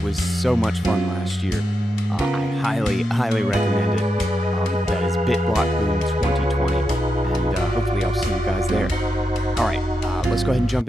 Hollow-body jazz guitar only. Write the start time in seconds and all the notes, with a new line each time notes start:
0.85 F#3 C4 F4
2.20 B3 F4 A#4
3.54 B3 F4
5.56 B3 F4
6.23 B3 F4
8.69 F#3 C4
10.24 F#3 C4 F4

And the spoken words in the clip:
was so much fun last year. Uh, I highly, highly recommend it. Um, that is BitBlock Boom 2020. And uh, hopefully I'll see you guys there. All right, uh, let's go ahead and jump